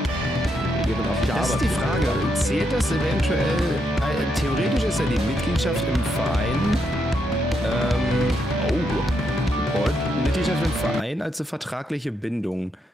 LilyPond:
<<
  \new Staff \with { instrumentName = "Analog synth lead" } { \time 4/4 \key e \dorian \tempo 4 = 153 d''4 e''4 cis''8. d''4~ d''16 | d''8 b'8 cis''8 d''8 b'8 b'8 d''8. r16 | cis''4 d''4 cis''8. d''4~ d''16 | d''8 b'8 cis''8 d''8 b'8 cis''8 d''8. r16 |
d''4 e''4 cis''8. d''4~ d''16 | d''8 b'8 cis''8 d''8 b'8 b'8 d''8. r16 | d''4 e''4 cis''8. d''4~ d''16 | }
  \new Staff \with { instrumentName = "Distorted electric guitar" } { \time 4/4 \key e \dorian <e, b, e g b e'>8 <e, b, e g b e'>8 <e, b, e g b e'>8 <e, b, e g b e'>8 <e, b, e g b e'>8 <e, b, e g b e'>8 <e, b, e g b e'>8 <e, b, e g b e'>8 | <g, d g b d' g'>8 <g, d g b d' g'>8 <g, d g b d' g'>8 <g, d g b d' g'>8 <g, d g b d' g'>8 <g, d g b d' g'>8 <g, d g b d' g'>8 <g, d g b d' g'>8 | <d a d' fis'>8 <d a d' fis'>8 <d a d' fis'>8 <d a d' fis'>8 <d a d' fis'>8 <d a d' fis'>8 <d a d' fis'>8 <d a d' fis'>8 | <a, e a cis' e'>8 <a, e a cis' e'>8 <a, e a cis' e'>8 <a, e a cis' e'>8 <a, e a cis' e'>8 <a, e a cis' e'>8 <a, e a cis' e'>8 <a, e a cis' e'>8 |
<e, b, e g b e'>8 <e, b, e g b e'>8 <e, b, e g b e'>8 <e, b, e g b e'>8 <e, b, e g b e'>8 <e, b, e g b e'>8 <e, b, e g b e'>8 <e, b, e g b e'>8 | <g, d g b d' g'>8 <g, d g b d' g'>8 <g, d g b d' g'>8 <g, d g b d' g'>8 <g, d g b d' g'>8 <g, d g b d' g'>8 <g, d g b d' g'>8 <g, d g b d' g'>8 | <d a d' fis'>8 <d a d' fis'>8 <d a d' fis'>8 <d a d' fis'>8 <d a d' fis'>8 <d a d' fis'>8 <d a d' fis'>8 <d a d' fis'>8 | }
  \new Staff \with { instrumentName = "Picked electric bass" } { \clef bass \time 4/4 \key e \dorian e,,8 e,,8 e,,8 e,,8 r8 e,,8 b,,8 b,,8 | g,,4 g,,8 d,8 g,8 g,,8 d,8 cis,8 | d,8 d,8 d,8 d,8 d,8 d,8 a,,8 a,8 | a,,4 a,,8 e,,8 a,8 a,,8 e,8 d,8 |
e,,8 e,,8 e,,8 e,,8 e,,8 e,,8 b,,8 b,,8 | g,,4 g,,8 d,8 g,8 g,,8 d,8 b,,8 | d,8 d,8 d,8 d,8 d,8 d,8 a,,8 a,8 | }
  \new DrumStaff \with { instrumentName = "Drums" } \drummode { \time 4/4 <cymc bd tomfh>8 tomfh16 tomfh16 <bd sn toml>16 tomfh16 tomfh8 <bd tomfh>8 toml8 <bd sn>16 toml16 tomfh16 <tomfh toml>16 | <bd tomfh>8 tomfh16 tomfh16 <bd sn>16 tomfh16 tomfh8 <bd tomfh>8 <tomfh toml>8 bd16 <tomfh toml>16 tomfh16 <tomfh toml>16 | <bd tomfh>8 tomfh16 tomfh16 <bd sn toml>16 tomfh16 tomfh8 <bd tomfh>8 toml8 <bd sn>16 toml16 tomfh16 <tomfh toml>16 | <bd tomfh>8 tomfh16 tomfh16 <bd sn>16 tomfh16 tomfh8 <bd tomfh>8 <tomfh toml>8 bd16 <tomfh toml>16 tomfh16 <tomfh toml>16 |
<bd tomfh>8 tomfh16 tomfh16 <bd sn toml>16 tomfh16 tomfh8 <bd tomfh>8 toml8 <bd sn>16 toml16 tomfh16 <tomfh toml>16 | <bd tomfh>8 tomfh16 tomfh16 <bd sn>16 tomfh16 tomfh8 <bd tomfh>8 <tomfh toml>8 bd16 <tomfh toml>16 tomfh16 <tomfh toml>16 | <bd tomfh>8 tomfh16 tomfh16 <bd sn toml>16 tomfh16 tomfh8 <bd tomfh>8 toml8 <bd sn>16 toml16 tomfh16 <tomfh toml>16 | }
>>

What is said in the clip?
Das ist eine ehrenamtliche das Arbeit. Das ist die Frage. Zählt das eventuell? Äh, theoretisch ist ja die Mitgliedschaft im Verein. Ähm, oh, good point. Mitgliedschaft im Verein als eine vertragliche Bindung.